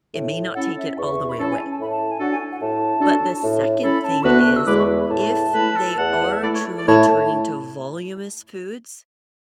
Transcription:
0.14 0.50 A2 soft
0.55 0.72 C#4 soft
0.55 0.71 E4 soft
0.55 0.71 A4 soft
0.55 0.61 F#5 medium
0.78 0.99 E5 soft
0.98 1.32 E2 soft
0.98 1.31 C#6 medium
1.29 1.39 B5 medium
1.39 1.54 C#4 soft
1.39 1.54 E4 soft
1.39 1.54 A4 soft
1.39 1.50 A5 medium
1.51 1.57 G#5 medium
1.72 1.76 A5 medium
1.80 2.14 A2 medium
1.80 1.86 B5 medium
1.91 2.13 A5 medium
2.11 2.20 G#5 medium
2.20 2.34 D4 soft
2.20 2.35 F#4 soft
2.20 2.35 A4 soft
2.20 2.31 F#5 medium
2.32 2.38 G#5 medium
2.52 2.56 F#5 medium
2.61 2.95 A2 medium
2.61 3.41 A5 medium
3.01 3.16 D4 medium
3.01 3.16 F#4 soft
3.01 3.16 A4 soft
3.43 3.77 A2 medium
3.83 3.98 C#4 medium
3.83 3.98 E4 medium
3.83 3.99 A4 medium
3.83 4.06 B5 medium
4.04 4.25 A5 medium
4.23 4.59 D2 medium
4.23 4.40 B3 medium
4.23 4.39 F#4 medium
4.23 4.40 B4 medium
4.23 4.58 F#6 loud
4.56 4.69 E6 medium
4.66 5.03 E2 medium
4.66 4.83 G#3 medium
4.66 4.82 E4 soft
4.66 4.83 B4 soft
4.66 4.78 D6 medium
4.79 4.85 C#6 medium
5.01 5.12 B5 medium
5.10 5.47 A2 medium
5.10 6.66 A5 medium
5.54 5.70 A3 soft
5.54 5.70 E4 soft
5.54 5.78 B4 medium
5.76 5.97 A4 medium
5.98 6.36 E2 medium
5.98 6.34 F#5 medium
6.32 6.42 E5 soft
6.43 6.59 A3 soft
6.43 6.59 E4 soft
6.43 6.48 D5 medium
6.55 6.65 C#5 medium
6.77 6.87 D5 medium
6.87 7.06 A2 medium
6.87 7.06 A3 medium
6.87 7.06 E4 medium
6.87 7.06 C#5 medium
6.87 7.13 A5 medium

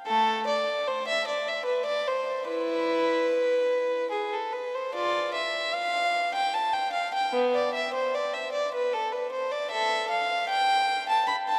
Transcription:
0.06 0.44 A3 medium
0.06 0.44 A4 medium
0.47 0.86 D5 medium
0.88 1.07 C5 medium
1.08 1.27 E5 medium
1.27 1.47 D5 medium
1.48 1.68 E5 medium
1.66 1.86 B4 medium
1.86 2.06 D5 medium
2.07 2.48 C5 medium
2.48 3.67 E4 medium
2.48 4.08 B4 medium
4.11 4.30 G#4 medium
4.33 4.53 A4 medium
4.53 4.73 B4 medium
4.75 4.94 C5 medium
4.94 5.31 F4 medium
4.94 5.34 D5 medium
5.34 5.73 E5 medium
5.74 6.34 F5 medium
6.35 6.54 G5 medium
6.53 6.73 A5 medium
6.73 6.93 G5 medium
6.93 7.12 F5 medium
7.14 7.33 G5 medium
7.33 7.53 B3 medium
7.54 7.73 D5 medium
7.74 7.93 E5 medium
7.94 8.13 C5 medium
8.14 8.34 D5 medium
8.33 8.53 E5 medium
8.52 8.72 D5 medium
8.74 8.93 B4 medium
8.93 9.13 A4 medium
9.12 9.32 B4 medium
9.32 9.51 C5 medium
9.52 9.71 D5 medium
9.71 10.08 A4 medium
9.71 10.10 E5 medium
10.10 10.49 F5 medium
10.49 11.07 G5 medium
11.09 11.28 A5 medium
11.28 11.35 B5 medium
11.48 11.59 A5 medium

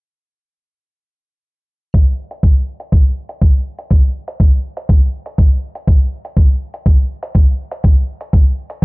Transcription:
1.94 kick loud
1.94 closed hi-hat soft
2.31 closed hi-hat medium
2.43 kick loud
2.43 closed hi-hat soft
2.80 closed hi-hat medium
2.92 kick loud
2.92 closed hi-hat soft
3.29 closed hi-hat medium
3.41 kick loud
3.41 closed hi-hat soft
3.79 closed hi-hat medium
3.90 kick loud
3.90 closed hi-hat soft
4.28 closed hi-hat medium
4.40 kick loud
4.40 closed hi-hat soft
4.77 closed hi-hat medium
4.89 kick loud
4.89 closed hi-hat soft
5.26 closed hi-hat medium
5.38 kick loud
5.38 closed hi-hat soft
5.75 closed hi-hat medium
5.87 kick loud
5.87 closed hi-hat soft
6.25 closed hi-hat medium
6.37 kick loud
6.37 closed hi-hat soft
6.74 closed hi-hat medium
6.86 kick loud
6.86 closed hi-hat soft
7.23 closed hi-hat medium
7.35 kick loud
7.35 closed hi-hat soft
7.71 closed hi-hat medium
7.84 kick loud
7.84 closed hi-hat soft
8.21 closed hi-hat medium
8.33 kick loud
8.33 closed hi-hat soft
8.70 closed hi-hat medium

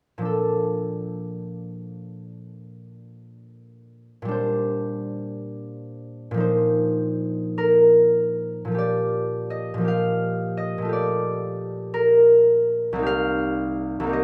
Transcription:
0.18 4.08 A#2 soft
0.18 4.09 F3 soft
0.22 4.12 D4 soft
0.22 4.15 A4 soft
4.22 6.30 A#2 medium
4.22 8.15 G3 soft
4.28 8.18 D4 soft
4.28 6.39 C5 soft
6.31 8.64 A#2 medium
6.31 8.66 F3 soft
6.37 8.77 D#4 soft
6.37 8.79 C5 soft
7.58 11.48 A#4 medium
8.65 9.73 A#2 soft
8.65 9.77 F3 soft
8.72 9.80 F4 soft
8.72 9.83 G4 soft
8.78 10.91 D5 medium
9.50 10.11 D#5 medium
9.74 10.77 A#2 soft
9.74 13.04 F3 soft
9.81 10.84 F4 soft
9.81 10.88 G4 soft
9.88 13.05 F5 medium
10.57 11.15 D#5 medium
10.78 13.02 A#2 soft
10.82 13.04 A3 soft
10.82 13.05 F4 soft
10.89 13.02 G4 soft
10.89 14.23 D5 medium
11.94 14.23 A#4 medium
12.93 13.99 C2 medium
12.93 14.02 A#3 soft
12.99 14.05 D#4 soft
12.99 14.08 G4 soft
13.06 14.23 F5 medium
14.00 14.23 C2 medium
14.00 14.23 A#3 soft
14.07 14.23 D#4 soft
14.07 14.23 G4 soft
14.13 14.23 D#5 medium

